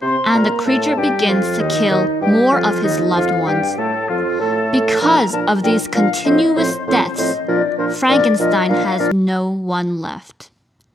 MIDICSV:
0, 0, Header, 1, 6, 480
1, 0, Start_track
1, 0, Key_signature, -2, "major"
1, 0, Tempo, 625652
1, 20, Time_signature, 4, 2, 24, 8
1, 3380, Tempo, 611621
1, 7076, End_track
2, 0, Start_track
2, 0, Title_t, "Flute"
2, 0, Program_c, 0, 73
2, 22, Note_on_c, 0, 84, 56
2, 265, Note_on_c, 0, 82, 47
2, 276, Note_off_c, 0, 84, 0
2, 502, Note_on_c, 0, 81, 55
2, 514, Note_off_c, 0, 82, 0
2, 752, Note_on_c, 0, 79, 57
2, 763, Note_off_c, 0, 81, 0
2, 984, Note_on_c, 0, 77, 49
2, 995, Note_off_c, 0, 79, 0
2, 1223, Note_on_c, 0, 75, 49
2, 1235, Note_off_c, 0, 77, 0
2, 1456, Note_off_c, 0, 75, 0
2, 1460, Note_on_c, 0, 75, 54
2, 1696, Note_off_c, 0, 75, 0
2, 1699, Note_on_c, 0, 79, 45
2, 1753, Note_off_c, 0, 79, 0
2, 1936, Note_on_c, 0, 77, 58
2, 1991, Note_off_c, 0, 77, 0
2, 2179, Note_on_c, 0, 75, 57
2, 2414, Note_on_c, 0, 77, 58
2, 2425, Note_off_c, 0, 75, 0
2, 2662, Note_on_c, 0, 79, 60
2, 2674, Note_off_c, 0, 77, 0
2, 2902, Note_on_c, 0, 81, 54
2, 2913, Note_off_c, 0, 79, 0
2, 3134, Note_off_c, 0, 81, 0
2, 3138, Note_on_c, 0, 77, 52
2, 3192, Note_off_c, 0, 77, 0
2, 3369, Note_on_c, 0, 81, 65
2, 3858, Note_on_c, 0, 82, 67
2, 3870, Note_off_c, 0, 81, 0
2, 4098, Note_off_c, 0, 82, 0
2, 4103, Note_on_c, 0, 81, 58
2, 4158, Note_off_c, 0, 81, 0
2, 4344, Note_on_c, 0, 79, 56
2, 4399, Note_off_c, 0, 79, 0
2, 4585, Note_on_c, 0, 77, 67
2, 4829, Note_on_c, 0, 75, 56
2, 4841, Note_off_c, 0, 77, 0
2, 5073, Note_on_c, 0, 72, 59
2, 5085, Note_off_c, 0, 75, 0
2, 5311, Note_off_c, 0, 72, 0
2, 5315, Note_on_c, 0, 72, 63
2, 5547, Note_off_c, 0, 72, 0
2, 5551, Note_on_c, 0, 75, 54
2, 5790, Note_on_c, 0, 74, 61
2, 5802, Note_off_c, 0, 75, 0
2, 6022, Note_off_c, 0, 74, 0
2, 6027, Note_on_c, 0, 72, 66
2, 6081, Note_off_c, 0, 72, 0
2, 6267, Note_on_c, 0, 74, 72
2, 6503, Note_off_c, 0, 74, 0
2, 6506, Note_on_c, 0, 75, 70
2, 6740, Note_on_c, 0, 77, 62
2, 6752, Note_off_c, 0, 75, 0
2, 6981, Note_on_c, 0, 74, 68
2, 6993, Note_off_c, 0, 77, 0
2, 7076, Note_off_c, 0, 74, 0
2, 7076, End_track
3, 0, Start_track
3, 0, Title_t, "Oboe"
3, 0, Program_c, 1, 68
3, 13, Note_on_c, 1, 72, 57
3, 124, Note_off_c, 1, 72, 0
3, 268, Note_on_c, 1, 70, 39
3, 377, Note_off_c, 1, 70, 0
3, 511, Note_on_c, 1, 69, 45
3, 619, Note_off_c, 1, 69, 0
3, 750, Note_on_c, 1, 67, 45
3, 985, Note_on_c, 1, 65, 45
3, 997, Note_off_c, 1, 67, 0
3, 1228, Note_on_c, 1, 63, 46
3, 1239, Note_off_c, 1, 65, 0
3, 1463, Note_off_c, 1, 63, 0
3, 1468, Note_on_c, 1, 63, 47
3, 1574, Note_off_c, 1, 63, 0
3, 1699, Note_on_c, 1, 67, 48
3, 1943, Note_on_c, 1, 65, 51
3, 1955, Note_off_c, 1, 67, 0
3, 2174, Note_off_c, 1, 65, 0
3, 2179, Note_on_c, 1, 63, 44
3, 2288, Note_off_c, 1, 63, 0
3, 2423, Note_on_c, 1, 65, 44
3, 2531, Note_off_c, 1, 65, 0
3, 2659, Note_on_c, 1, 67, 41
3, 2769, Note_off_c, 1, 67, 0
3, 2902, Note_on_c, 1, 69, 48
3, 3138, Note_on_c, 1, 65, 56
3, 3149, Note_off_c, 1, 69, 0
3, 3375, Note_off_c, 1, 65, 0
3, 3380, Note_on_c, 1, 69, 50
3, 3850, Note_off_c, 1, 69, 0
3, 3855, Note_on_c, 1, 70, 42
3, 3966, Note_off_c, 1, 70, 0
3, 4104, Note_on_c, 1, 70, 34
3, 4214, Note_off_c, 1, 70, 0
3, 4347, Note_on_c, 1, 70, 35
3, 4457, Note_off_c, 1, 70, 0
3, 4592, Note_on_c, 1, 70, 36
3, 4701, Note_off_c, 1, 70, 0
3, 4840, Note_on_c, 1, 72, 39
3, 4948, Note_off_c, 1, 72, 0
3, 5079, Note_on_c, 1, 72, 42
3, 5187, Note_off_c, 1, 72, 0
3, 5322, Note_on_c, 1, 72, 42
3, 5429, Note_off_c, 1, 72, 0
3, 5565, Note_on_c, 1, 72, 41
3, 5670, Note_off_c, 1, 72, 0
3, 5797, Note_on_c, 1, 70, 48
3, 5904, Note_off_c, 1, 70, 0
3, 6041, Note_on_c, 1, 70, 41
3, 6147, Note_off_c, 1, 70, 0
3, 6281, Note_on_c, 1, 70, 44
3, 6386, Note_off_c, 1, 70, 0
3, 6523, Note_on_c, 1, 70, 41
3, 6626, Note_off_c, 1, 70, 0
3, 6750, Note_on_c, 1, 70, 41
3, 6856, Note_off_c, 1, 70, 0
3, 6983, Note_on_c, 1, 70, 49
3, 7076, Note_off_c, 1, 70, 0
3, 7076, End_track
4, 0, Start_track
4, 0, Title_t, "Clarinet"
4, 0, Program_c, 2, 71
4, 16, Note_on_c, 2, 72, 56
4, 261, Note_on_c, 2, 70, 44
4, 272, Note_off_c, 2, 72, 0
4, 498, Note_off_c, 2, 70, 0
4, 503, Note_on_c, 2, 69, 47
4, 741, Note_off_c, 2, 69, 0
4, 747, Note_on_c, 2, 67, 44
4, 982, Note_off_c, 2, 67, 0
4, 987, Note_on_c, 2, 65, 48
4, 1095, Note_off_c, 2, 65, 0
4, 1227, Note_on_c, 2, 63, 43
4, 1459, Note_off_c, 2, 63, 0
4, 1464, Note_on_c, 2, 63, 48
4, 1698, Note_on_c, 2, 67, 47
4, 1709, Note_off_c, 2, 63, 0
4, 1940, Note_on_c, 2, 65, 49
4, 1951, Note_off_c, 2, 67, 0
4, 2179, Note_on_c, 2, 63, 48
4, 2191, Note_off_c, 2, 65, 0
4, 2414, Note_off_c, 2, 63, 0
4, 2419, Note_on_c, 2, 65, 47
4, 2528, Note_off_c, 2, 65, 0
4, 2658, Note_on_c, 2, 67, 49
4, 2905, Note_on_c, 2, 69, 55
4, 2917, Note_off_c, 2, 67, 0
4, 3141, Note_off_c, 2, 69, 0
4, 3146, Note_on_c, 2, 65, 45
4, 3376, Note_off_c, 2, 65, 0
4, 3382, Note_on_c, 2, 69, 59
4, 3853, Note_off_c, 2, 69, 0
4, 3865, Note_on_c, 2, 62, 43
4, 3974, Note_off_c, 2, 62, 0
4, 4112, Note_on_c, 2, 62, 41
4, 4220, Note_off_c, 2, 62, 0
4, 4349, Note_on_c, 2, 62, 40
4, 4458, Note_off_c, 2, 62, 0
4, 4594, Note_on_c, 2, 62, 38
4, 4703, Note_off_c, 2, 62, 0
4, 4833, Note_on_c, 2, 60, 47
4, 4943, Note_off_c, 2, 60, 0
4, 5076, Note_on_c, 2, 60, 38
4, 5185, Note_off_c, 2, 60, 0
4, 5320, Note_on_c, 2, 60, 43
4, 5428, Note_off_c, 2, 60, 0
4, 5557, Note_on_c, 2, 60, 38
4, 5664, Note_off_c, 2, 60, 0
4, 5793, Note_on_c, 2, 62, 47
4, 5901, Note_off_c, 2, 62, 0
4, 6029, Note_on_c, 2, 62, 41
4, 6137, Note_off_c, 2, 62, 0
4, 6270, Note_on_c, 2, 62, 46
4, 6377, Note_off_c, 2, 62, 0
4, 6512, Note_on_c, 2, 62, 43
4, 6618, Note_off_c, 2, 62, 0
4, 6749, Note_on_c, 2, 62, 50
4, 6855, Note_off_c, 2, 62, 0
4, 6984, Note_on_c, 2, 62, 44
4, 7076, Note_off_c, 2, 62, 0
4, 7076, End_track
5, 0, Start_track
5, 0, Title_t, "French horn"
5, 0, Program_c, 3, 60
5, 19, Note_on_c, 3, 60, 56
5, 129, Note_off_c, 3, 60, 0
5, 260, Note_on_c, 3, 58, 39
5, 507, Note_on_c, 3, 57, 45
5, 518, Note_off_c, 3, 58, 0
5, 748, Note_on_c, 3, 55, 44
5, 760, Note_off_c, 3, 57, 0
5, 988, Note_on_c, 3, 53, 46
5, 1000, Note_off_c, 3, 55, 0
5, 1229, Note_on_c, 3, 51, 51
5, 1240, Note_off_c, 3, 53, 0
5, 1454, Note_off_c, 3, 51, 0
5, 1459, Note_on_c, 3, 51, 44
5, 1567, Note_off_c, 3, 51, 0
5, 1700, Note_on_c, 3, 55, 42
5, 1932, Note_off_c, 3, 55, 0
5, 1937, Note_on_c, 3, 53, 58
5, 2174, Note_off_c, 3, 53, 0
5, 2181, Note_on_c, 3, 51, 43
5, 2290, Note_off_c, 3, 51, 0
5, 2417, Note_on_c, 3, 53, 45
5, 2527, Note_off_c, 3, 53, 0
5, 2666, Note_on_c, 3, 55, 48
5, 2774, Note_off_c, 3, 55, 0
5, 2901, Note_on_c, 3, 57, 45
5, 3009, Note_off_c, 3, 57, 0
5, 3139, Note_on_c, 3, 53, 50
5, 3246, Note_off_c, 3, 53, 0
5, 3376, Note_on_c, 3, 57, 52
5, 3850, Note_off_c, 3, 57, 0
5, 3859, Note_on_c, 3, 53, 47
5, 3969, Note_off_c, 3, 53, 0
5, 4102, Note_on_c, 3, 53, 34
5, 4212, Note_off_c, 3, 53, 0
5, 4343, Note_on_c, 3, 53, 42
5, 4454, Note_off_c, 3, 53, 0
5, 4586, Note_on_c, 3, 53, 39
5, 4696, Note_off_c, 3, 53, 0
5, 4835, Note_on_c, 3, 53, 43
5, 4944, Note_off_c, 3, 53, 0
5, 5080, Note_on_c, 3, 53, 45
5, 5189, Note_off_c, 3, 53, 0
5, 5319, Note_on_c, 3, 53, 40
5, 5427, Note_off_c, 3, 53, 0
5, 5560, Note_on_c, 3, 53, 40
5, 5666, Note_off_c, 3, 53, 0
5, 5793, Note_on_c, 3, 53, 54
5, 5900, Note_off_c, 3, 53, 0
5, 6030, Note_on_c, 3, 53, 39
5, 6139, Note_off_c, 3, 53, 0
5, 6269, Note_on_c, 3, 53, 47
5, 6377, Note_off_c, 3, 53, 0
5, 6507, Note_on_c, 3, 53, 44
5, 6614, Note_off_c, 3, 53, 0
5, 6741, Note_on_c, 3, 53, 45
5, 6848, Note_off_c, 3, 53, 0
5, 6981, Note_on_c, 3, 53, 49
5, 7076, Note_off_c, 3, 53, 0
5, 7076, End_track
6, 0, Start_track
6, 0, Title_t, "Bassoon"
6, 0, Program_c, 4, 70
6, 18, Note_on_c, 4, 48, 46
6, 128, Note_off_c, 4, 48, 0
6, 261, Note_on_c, 4, 46, 41
6, 371, Note_off_c, 4, 46, 0
6, 506, Note_on_c, 4, 45, 52
6, 743, Note_off_c, 4, 45, 0
6, 746, Note_on_c, 4, 43, 42
6, 855, Note_off_c, 4, 43, 0
6, 983, Note_on_c, 4, 41, 46
6, 1218, Note_off_c, 4, 41, 0
6, 1223, Note_on_c, 4, 39, 44
6, 1331, Note_off_c, 4, 39, 0
6, 1461, Note_on_c, 4, 39, 43
6, 1569, Note_off_c, 4, 39, 0
6, 1700, Note_on_c, 4, 43, 41
6, 1808, Note_off_c, 4, 43, 0
6, 1939, Note_on_c, 4, 41, 46
6, 2172, Note_off_c, 4, 41, 0
6, 2176, Note_on_c, 4, 39, 45
6, 2415, Note_off_c, 4, 39, 0
6, 2424, Note_on_c, 4, 41, 52
6, 2662, Note_on_c, 4, 43, 46
6, 2674, Note_off_c, 4, 41, 0
6, 2898, Note_off_c, 4, 43, 0
6, 2902, Note_on_c, 4, 45, 49
6, 3138, Note_off_c, 4, 45, 0
6, 3145, Note_on_c, 4, 41, 50
6, 3380, Note_on_c, 4, 45, 53
6, 3392, Note_off_c, 4, 41, 0
6, 3855, Note_off_c, 4, 45, 0
6, 3860, Note_on_c, 4, 46, 47
6, 3970, Note_off_c, 4, 46, 0
6, 4104, Note_on_c, 4, 46, 48
6, 4214, Note_off_c, 4, 46, 0
6, 4344, Note_on_c, 4, 46, 47
6, 4454, Note_off_c, 4, 46, 0
6, 4590, Note_on_c, 4, 46, 40
6, 4700, Note_off_c, 4, 46, 0
6, 4832, Note_on_c, 4, 45, 44
6, 4942, Note_off_c, 4, 45, 0
6, 5073, Note_on_c, 4, 45, 47
6, 5183, Note_off_c, 4, 45, 0
6, 5314, Note_on_c, 4, 45, 49
6, 5423, Note_off_c, 4, 45, 0
6, 5555, Note_on_c, 4, 45, 47
6, 5663, Note_off_c, 4, 45, 0
6, 5795, Note_on_c, 4, 46, 58
6, 5902, Note_off_c, 4, 46, 0
6, 6034, Note_on_c, 4, 46, 51
6, 6141, Note_off_c, 4, 46, 0
6, 6273, Note_on_c, 4, 46, 58
6, 6380, Note_off_c, 4, 46, 0
6, 6510, Note_on_c, 4, 46, 50
6, 6616, Note_off_c, 4, 46, 0
6, 6743, Note_on_c, 4, 46, 56
6, 6851, Note_off_c, 4, 46, 0
6, 6981, Note_on_c, 4, 46, 53
6, 7076, Note_off_c, 4, 46, 0
6, 7076, End_track
0, 0, End_of_file